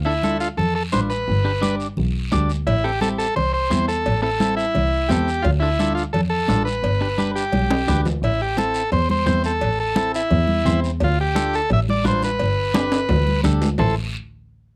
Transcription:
Already playing: D2
0.05 D4 E4 F4 A4
0.23 D4 F4 A4, high conga, short guiro
0.40 F4, short guiro
0.57 F2 A4, high conga, low conga, long guiro
0.75 A4
0.92 A1 D4 F4 B4 C5, high conga, short guiro
1.10 B4, short guiro
1.28 G1, high conga, long guiro
1.45 D4 G4 B4
1.61 D4 G4 D5, high conga, short guiro
1.80 short guiro
1.97 B1, high conga, low conga, long guiro
2.32 D2 D4 G4 D5, high conga, short guiro
2.49 short guiro
2.67 A1 E4, cowbell, high conga, long guiro
2.84 C4 E4 G4 A4
3.01 C4 E4 G4 A4, high conga, short guiro
3.18 A4, short guiro
3.36 C2 C5, cowbell, high conga, low conga, long guiro
3.53 C5
3.70 E2 C4 E4 C5, high conga, short guiro
3.88 A4, short guiro
4.06 A1, cowbell, high conga, long guiro
4.22 C4 E4 A4
4.40 C4 E4 A4, high conga, short guiro
4.57 E4, short guiro
4.75 C2, cowbell, high conga, low conga, long guiro
5.09 E2 C4 E4 G4 A4, high conga, low timbale, short guiro
5.28 short guiro
5.42 D2 F4, cowbell, high conga, long guiro
5.60 D4 E4 F4 A4
5.79 D4 F4 A4, high conga, short guiro
5.95 F4, short guiro
6.13 F2 A4, cowbell, high conga, low conga, long guiro
6.30 A4
6.48 A1 D4 F4 A4, high conga, low timbale, short guiro
6.65 B4, short guiro
6.83 G1, cowbell, high conga, long guiro
7.01 D4 G4 B4
7.18 D4 G4 B4, high conga, short guiro
7.35 G4, short guiro
7.52 B1, cowbell, high conga, long guiro
7.71 high conga, high timbale
7.88 D2 D4 G4 B4, low conga, low timbale, short guiro
8.05 low conga, low timbale, short guiro
8.22 A1 E4, cowbell, long guiro
8.42 G4
8.57 C4 E4 A4, high conga, short guiro
8.74 short guiro
8.92 E2 C5, cowbell, high conga, long guiro
9.10 C5, high conga
9.26 E2 C4 E4 C5, high conga, short guiro
9.44 A4, short guiro
9.61 A1, cowbell, high conga, long guiro
9.80 A4
9.96 C4 E4 A4, high conga, short guiro
10.14 E4, short guiro
10.31 E2, cowbell, high conga, low conga, long guiro
10.48 high conga
10.65 E2 C4 E4 C5, high conga, low conga, short guiro
10.84 short guiro
11.00 D2 F4, cowbell, high conga, long guiro
11.21 G4
11.35 D4 F4 A4, high conga, short guiro
11.53 A4, short guiro
11.70 A1 E5, cowbell, high conga, long guiro
11.89 D5, high conga
12.04 A1 D4 F4 B4 C5, high conga, low timbale, short guiro
12.22 B4, high conga, short guiro
12.39 G1, cowbell, high conga, long guiro
12.74 D4 G4 B4, high conga, high timbale, short guiro
12.92 high timbale, short guiro
13.09 D2, cowbell, high conga, low conga, low timbale, long guiro
13.27 high conga
13.44 D2 D4 G4 A4, high conga, low conga, short guiro
13.62 low timbale, short guiro
13.78 A1 E4 A4 C5, low conga, low timbale, long guiro

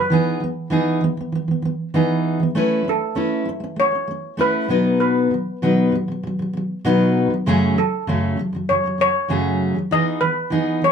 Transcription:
Already playing: F#2 C#3 B4
0.10 E3 B3 D#4 G#4
0.40 E3 B3
0.70 E3 B3 D#4 G#4
1.01 E3 B3
1.17 E3 B3
1.32 E3 B3
1.48 E3 B3
1.62 E3 B3
1.94 E3 B3 D#4 G#4
2.40 E3 B3
2.55 A3 C#4 E4 B4
2.84 A3 C#4
2.89 A4
3.15 A3 C#4 E4 B4
3.45 A3 C#4
3.60 A3 C#4
3.76 A3 C#4 C#5
3.91 A3 C#4
4.08 A3 C#4
4.37 A3 C#4 E4 B4
4.68 B2 F#3 B3 D#4 B4
5.00 B4
5.31 B2 F#3
5.62 B2 F#3 B3 D#4 B4
5.92 B2 F#3
6.08 B2 F#3
6.23 B2 F#3
6.39 B2 F#3
6.53 B2 F#3
6.85 B2 F#3 B3 D#4 B4
7.30 B2 F#3
7.46 F#2 C#3 F#3 A3 C#4 G#4
7.76 F#2 C#3 A4
8.07 F#2 C#3 F#3 A3 C#4
8.37 F#2 C#3 F#3
8.53 F#2 C#3 F#3
8.69 F#2 C#3 F#3 C#5
8.84 F#2 C#3 F#3
8.98 F#2 C#3 F#3 C#5
9.28 F#2 C#3 F#3 A3 C#4 G#4
9.75 F#2 C#3 F#3
9.91 E3 B3 D#4 G#4 D#5
10.21 E3 B3 B4
10.50 E3 B3 D#4 G#4
10.82 E3 B3 C#5

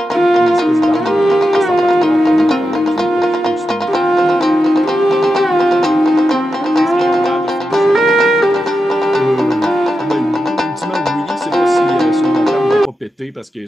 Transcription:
0.10 A#3 F4
0.34 A#3 F4
0.46 A#3 F4
0.58 A#3 D#4 F4
0.82 A#3 F4
0.94 A#3 F4
1.06 A#3 F4 G4
1.30 A#3 F4
1.41 A#3 F4
1.53 A#3 F4
1.78 A#3 F4
1.88 A#3 F4
2.01 A#3 D#4 F4
2.25 A#3 F4
2.38 A#3 F4
2.49 A#3 C4 F4
2.73 A#3 D#4 F4
2.86 A#3 F4
2.98 A#3 F4
3.22 A#3 F4
3.34 A#3 F4
3.44 A#3 F4
3.69 A#3 F4
3.80 A#3 F4
3.87 G4
3.93 F3 C4 F4
4.17 F3 C4
4.29 F3 C4
4.41 F3 C4 D#4
4.64 F3 C4
4.76 F3 C4
4.87 F3 C4 G4
5.11 F3 C4
5.23 F3 C4
5.35 F3 C4 F4
5.59 F3 C4
5.71 F3 C4
5.83 F3 C4 D#4
6.06 F3 C4
6.17 F3 C4
6.29 F3 C4
6.53 F3 C4 D#4
6.64 F3 C4
6.76 F3 C4 F4
6.99 F3 C4
7.13 F3 C4
7.24 F3 C4
7.48 F3 C4
7.60 F3 C4
7.72 G3 D4 G4
7.95 G3 D4 A#4
8.07 G3 D4
8.19 G3 D4
8.42 G3 D4 G4
8.54 G3 D4
8.66 G3 D4 G4
8.90 G3 D4
9.02 G3 D4
9.13 G3 D4
9.38 G3 D4 D#4
9.50 G3 D4
9.62 G3 D4 F4
9.86 G3 D4 D#4
9.99 G3 D4
10.10 G3 D4
10.34 G3 D4
10.46 G3 D4
10.58 G3 D4
10.82 G3 D4
10.94 G3 D4
11.06 G3 D4
11.29 G3 D4
11.41 G3 D4
11.52 F3 C4 F4
11.76 F3 C4
11.88 F3 C4
11.99 F3 C4 D#4
12.24 F3 C4
12.35 F3 C4
12.46 F3 C4 G4
12.71 F3 C4

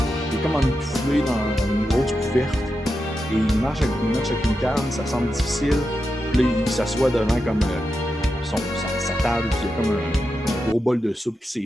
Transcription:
Already playing: G4 D5 D6
0.00 D#2 D3 A#3 D4 F4 G4 A#4 F5, crash, tambourine
0.07 G4
0.31 closed hi-hat
0.62 D2, kick, closed hi-hat
0.93 C2 C3 G#3 A#3 C4 E4 F4 G4 A#4 C5 E5 G5 C6, snare, closed hi-hat, tambourine
1.02 G4
1.26 closed hi-hat, tambourine
1.57 G1, kick, closed hi-hat, tambourine
1.89 F1 G#3 A#3 C4 D#4 F4 G#4 D#5 G5 A#5, kick, closed hi-hat, tambourine
2.22 closed hi-hat
2.53 F1, kick, closed hi-hat
2.85 D#2 D#3 G3 A#3 C#4 D#4 F4 G4 A#4 G5 C#6, snare, closed hi-hat, tambourine
2.93 G4
3.17 closed hi-hat, tambourine
3.49 G1, kick, closed hi-hat, tambourine
3.80 G#1 A#2 G#3 A#3 C4 D4 G4 A#4 D5 C6, kick, closed hi-hat, tambourine
3.85 A#4
4.14 closed hi-hat
4.44 G1, kick, closed hi-hat
4.76 C#2 C#3 G#3 B3 C#4 D#4 F4 B4 D#5 F5 C#6, snare, closed hi-hat, tambourine
4.80 G#4
5.07 closed hi-hat, tambourine
5.39 G#1 G#4, kick, closed hi-hat, tambourine
5.70 A#1 A#2 G3 A#3 D#4 G4 A#4 G5, kick, closed hi-hat, tambourine
5.75 A#4
6.03 closed hi-hat
6.34 G#1, kick, closed hi-hat
6.39 C5
6.66 A#1 A#2 G#3 A#3 D#4 F4 G#4 F5 G#5, snare, closed hi-hat, tambourine
6.70 A#4
6.96 closed hi-hat, tambourine
7.29 D2, kick, closed hi-hat, tambourine
7.61 D#2 D3 A#3 D4 F4 G4 A#4 D5 G5, kick, closed hi-hat, tambourine
7.93 closed hi-hat
8.23 D2, kick, closed hi-hat
8.56 F#1 A#3 C#4 E4 F#4 A4 A#4 E5 F#5 C#6, snare, closed hi-hat, tambourine
8.60 A#4 C#5
8.64 A#4
8.87 closed hi-hat, tambourine
9.19 C#2, kick, closed hi-hat, tambourine
9.50 D#2 D#3 B3 C#4 D#4 F#4 G#4 D#5 G#5 C#6, kick, closed hi-hat, tambourine
9.54 B3 C#4 G#4
9.84 closed hi-hat
10.14 C#2, kick, closed hi-hat
10.44 B3 C#4 D#4 F#4 G#4, snare, closed hi-hat, tambourine
10.49 B3 C#4 F#4 A#4

